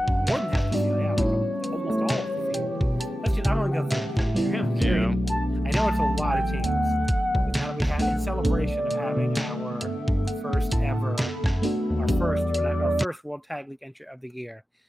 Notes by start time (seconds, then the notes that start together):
Already playing: E3 G3 D4 F#4 F#5
0.08 F#2, kick
0.27 E5, snare, closed hi-hat
0.53 G2, kick, cross-stick, snare
0.71 G#2 G3 B3 D4 F#4 D5, open hi-hat
1.17 A2 C#3 G3 A3 B3 C#4 D#4 G4 C#5, kick, closed hi-hat
1.26 E4
1.64 A3, closed hi-hat
1.90 A3
2.09 snare, closed hi-hat
2.54 B2 G5, closed hi-hat
2.81 B2, kick
3.00 A5, closed hi-hat
3.26 C#3, kick
3.45 C#3 G5, kick, closed hi-hat
3.72 F#5
3.91 A2 E5, snare, closed hi-hat
4.17 A2, kick, cross-stick, snare
4.35 C#3 G3 B3 E4 D5, open hi-hat
4.63 A#2
4.80 B1 D3 A3 B3 D4 F4 A4, kick, closed hi-hat
4.90 F#3
5.28 A5, closed hi-hat
5.72 A5, snare, closed hi-hat
6.18 A1 G5, closed hi-hat
6.64 D2 F#5, closed hi-hat
7.08 kick, closed hi-hat
7.35 C2, kick
7.54 snare, closed hi-hat
7.80 D2, kick, cross-stick, snare
7.98 A#1 A3 B3 D4 A4 F#5, open hi-hat
8.43 B1 A3 B3 D4 A4 D5, kick, closed hi-hat
8.91 B2, closed hi-hat
9.17 B2
9.35 snare, closed hi-hat
9.81 G2 E5, closed hi-hat
10.08 G2, kick
10.27 F#5, closed hi-hat
10.53 A2, kick
10.71 A2 A5, kick, closed hi-hat
11.18 F#2 B5, snare, closed hi-hat
11.44 F#2, kick, cross-stick, snare
11.62 A3 B3 D4 F#4, open hi-hat
11.90 D#2
12.07 E2 E3 G3 B3 D4 F#4 D5, kick, closed hi-hat
12.54 closed hi-hat
12.99 snare, closed hi-hat